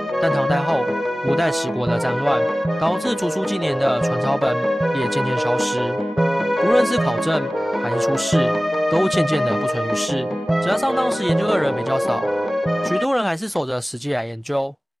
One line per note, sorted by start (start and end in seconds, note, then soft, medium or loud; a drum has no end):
0.00 0.11 D#5 loud
0.00 darbuka tek soft
0.09 0.34 B2 medium
0.09 0.53 C#5 loud
0.09 darbuka tek medium
0.30 0.43 G#3 medium
0.30 0.43 B3 medium
0.30 0.44 E4 medium
0.30 0.44 G#4 medium
0.30 darbuka tek medium
0.41 darbuka tek soft
0.50 0.62 E3 medium
0.50 1.65 B4 medium
0.50 darbuka dum medium
0.69 0.81 G#3 medium
0.69 0.81 B3 medium
0.69 0.82 E4 medium
0.69 0.82 G#4 medium
0.69 darbuka tek medium
0.79 darbuka tek soft
0.87 0.99 G#3 medium
0.87 0.99 B3 medium
0.87 0.99 E4 medium
0.87 1.00 G#4 medium
0.87 darbuka tek medium
1.05 1.29 B2 medium
1.05 darbuka tek medium
1.26 1.39 G#3 medium
1.26 1.39 B3 medium
1.26 1.39 E4 medium
1.26 1.40 G#4 medium
1.26 darbuka dum medium
1.46 1.70 E3 medium
1.46 darbuka tek medium
1.67 1.79 G#3 medium
1.67 1.79 B3 medium
1.67 1.80 E4 medium
1.67 1.80 G#4 medium
1.67 darbuka tek medium
1.87 2.11 G#2 medium
1.87 1.95 B4 medium
1.87 darbuka dum medium
1.95 2.02 A#4 loud
2.02 2.27 B4 loud
2.08 2.20 G#3 medium
2.08 2.20 B3 medium
2.08 2.20 D#4 medium
2.08 2.21 G#4 medium
2.08 darbuka tek medium
2.25 2.51 D#3 medium
2.25 2.63 C#5 loud
2.25 darbuka tek medium
2.47 2.60 G#3 medium
2.47 2.60 B3 soft
2.47 2.60 D#4 medium
2.47 2.60 G#4 medium
2.47 darbuka tek medium
2.65 2.79 G#2 medium
2.65 2.88 D#5 medium
2.65 darbuka dum medium
2.85 2.97 G#3 medium
2.85 2.98 B3 medium
2.85 2.98 D#4 medium
2.85 2.99 G#4 medium
2.85 darbuka tek medium
2.90 3.06 C#5 medium
3.03 3.15 G#3 medium
3.03 3.16 B3 medium
3.03 3.16 D#4 medium
3.03 3.16 G#4 medium
3.03 3.45 B4 medium
3.03 darbuka tek medium
3.13 darbuka tek soft
3.21 3.45 D#3 medium
3.21 darbuka tek medium
3.34 darbuka tek soft
3.43 3.56 G#3 medium
3.43 3.56 B3 medium
3.43 3.56 D#4 medium
3.43 3.57 G#4 medium
3.43 3.62 D#5 medium
3.43 darbuka tek medium
3.61 3.85 G#2 medium
3.61 4.04 C#5 medium
3.61 darbuka tek medium
3.84 3.96 G#3 medium
3.84 3.97 B3 medium
3.84 3.97 D#4 soft
3.84 3.97 G#4 medium
3.84 darbuka tek medium
3.93 darbuka tek soft
4.01 4.26 G#2 loud
4.01 4.39 D#5 loud
4.01 darbuka dum medium
4.23 4.35 G#3 medium
4.23 4.36 B3 medium
4.23 4.36 D#4 medium
4.23 4.36 G#4 medium
4.23 darbuka tek medium
4.41 4.66 D#3 medium
4.41 4.84 C#5 loud
4.41 darbuka tek medium
4.62 4.75 G#3 medium
4.62 4.76 B3 medium
4.62 4.76 D#4 soft
4.62 4.76 G#4 medium
4.62 darbuka tek medium
4.80 4.94 G#2 medium
4.80 5.96 B4 loud
4.80 darbuka dum medium
5.02 5.14 G#3 medium
5.02 5.14 B3 medium
5.02 5.14 D#4 medium
5.02 5.15 G#4 medium
5.02 darbuka tek medium
5.17 5.30 G#3 medium
5.17 5.30 B3 medium
5.17 5.31 D#4 medium
5.17 5.31 G#4 medium
5.17 darbuka tek medium
5.29 darbuka tek soft
5.36 5.61 D#3 medium
5.36 darbuka tek medium
5.49 darbuka tek soft
5.58 5.71 G#3 medium
5.58 5.71 B3 medium
5.58 5.71 D#4 medium
5.58 5.72 G#4 medium
5.58 darbuka tek medium
5.77 6.01 G#2 medium
5.77 darbuka tek medium
5.98 6.10 G#3 medium
5.98 6.11 B3 medium
5.98 6.11 D#4 medium
5.98 6.11 G#4 medium
5.98 darbuka tek medium
6.09 darbuka tek soft
6.17 6.41 C#3 loud
6.17 6.59 B4 loud
6.17 darbuka dum medium
6.38 6.51 G#3 medium
6.38 6.51 C#4 medium
6.38 6.52 E4 soft
6.38 6.52 G#4 medium
6.38 darbuka tek medium
6.57 6.82 G#2 medium
6.57 6.99 C#5 loud
6.57 darbuka tek medium
6.78 6.91 G#3 medium
6.78 6.91 C#4 medium
6.78 6.92 E4 medium
6.78 6.92 G#4 medium
6.78 darbuka tek medium
6.97 7.09 C#3 medium
6.97 7.16 D#5 loud
6.97 darbuka dum medium
7.16 7.28 G#3 medium
7.16 7.29 C#4 medium
7.16 7.29 E4 medium
7.16 7.29 G#4 medium
7.16 7.35 C#5 loud
7.16 darbuka tek medium
7.33 7.46 G#3 medium
7.33 7.46 C#4 medium
7.33 7.46 E4 medium
7.33 7.47 G#4 medium
7.33 7.50 B4 medium
7.33 darbuka tek medium
7.44 darbuka tek soft
7.50 7.76 G#2 medium
7.50 7.76 A#4 medium
7.50 darbuka tek medium
7.63 darbuka tek soft
7.72 7.86 G#3 medium
7.72 7.86 C#4 medium
7.72 7.86 E4 medium
7.72 7.87 G#4 medium
7.72 7.93 B4 loud
7.72 darbuka tek medium
7.91 8.16 A#2 loud
7.91 8.15 C#5 medium
7.91 darbuka tek medium
8.13 8.26 G#3 medium
8.13 8.26 C#4 medium
8.13 8.26 E4 medium
8.13 8.27 G#4 medium
8.13 8.26 E5 loud
8.13 darbuka tek medium
8.24 8.34 E5 soft
8.24 darbuka tek soft
8.32 8.57 G#2 medium
8.32 10.04 D#5 loud
8.32 darbuka dum loud
8.52 8.66 G#3 medium
8.52 8.66 B3 medium
8.52 8.66 D#4 medium
8.52 8.66 G#4 medium
8.52 darbuka tek medium
8.65 darbuka tek soft
8.72 8.96 D#3 medium
8.72 darbuka tek medium
8.86 darbuka tek soft
8.94 9.06 G#3 medium
8.94 9.07 B3 medium
8.94 9.07 D#4 medium
8.94 9.07 G#4 medium
8.94 darbuka tek medium
9.13 9.25 G#2 medium
9.13 darbuka dum medium
9.24 darbuka tek soft
9.31 9.44 G#3 medium
9.31 9.44 B3 medium
9.31 9.44 D#4 medium
9.31 9.44 G#4 medium
9.31 darbuka tek medium
9.43 darbuka tek soft
9.49 9.61 G#3 medium
9.49 9.62 B3 medium
9.49 9.62 D#4 medium
9.49 9.62 G#4 medium
9.49 darbuka tek medium
9.61 darbuka tek soft
9.67 9.92 D#3 medium
9.67 darbuka tek medium
9.90 10.02 G#3 medium
9.90 10.03 B3 medium
9.90 10.03 D#4 medium
9.90 10.03 G#4 medium
9.90 darbuka tek medium
10.08 10.32 G#2 medium
10.08 darbuka tek medium
10.08 darbuka dum medium
10.20 darbuka tek soft
10.30 10.42 G#3 medium
10.30 10.42 B3 medium
10.30 10.42 D#4 medium
10.30 10.43 G#4 medium
10.30 darbuka tek medium
10.48 10.72 G#2 medium
10.48 10.72 E5 loud
10.48 darbuka dum medium
10.70 10.82 G3 medium
10.70 10.82 A#3 medium
10.70 10.83 D#4 medium
10.70 10.83 G4 medium
10.70 10.88 D#5 medium
10.70 darbuka tek medium
10.87 11.12 A#2 medium
10.87 11.12 C#5 loud
10.87 darbuka tek medium
11.01 darbuka tek soft
11.09 11.22 G3 soft
11.09 11.22 A#3 soft
11.09 11.22 D#4 soft
11.09 11.22 G4 soft
11.09 11.30 B4 medium
11.09 darbuka tek medium
11.29 11.84 G#2 medium
11.29 11.50 C#5 medium
11.29 darbuka dum medium
11.41 darbuka tek soft
11.47 11.59 G3 medium
11.47 11.59 A#3 medium
11.47 11.60 D#4 medium
11.47 11.60 G4 medium
11.47 11.65 A#4 medium
11.51 darbuka tek medium
11.64 11.76 G3 medium
11.64 11.77 A#3 medium
11.64 11.77 D#4 medium
11.64 11.77 G4 medium
11.64 11.84 B4 medium
11.69 darbuka tek medium
11.83 12.07 A#2 medium
11.83 12.07 C#5 medium
11.87 darbuka tek medium
12.04 12.16 G3 medium
12.04 12.17 A#3 medium
12.04 12.17 D#4 medium
12.04 12.17 G4 medium
12.04 darbuka tek medium
12.08 12.25 C#5 medium
12.22 12.46 G#2 loud
12.22 12.47 B4 medium
12.22 darbuka tek medium
12.37 darbuka tek soft
12.44 12.56 G3 medium
12.44 12.56 A#3 medium
12.44 12.57 D#4 medium
12.44 12.57 G4 medium
12.44 12.64 C#5 medium
12.48 darbuka tek medium
12.57 darbuka tek soft
12.63 12.87 G#2 medium
12.63 13.04 D#5 loud
12.63 darbuka dum medium
12.83 12.96 G3 medium
12.83 12.96 A#3 medium
12.83 12.97 D#4 medium
12.83 12.97 G4 medium
12.83 darbuka tek medium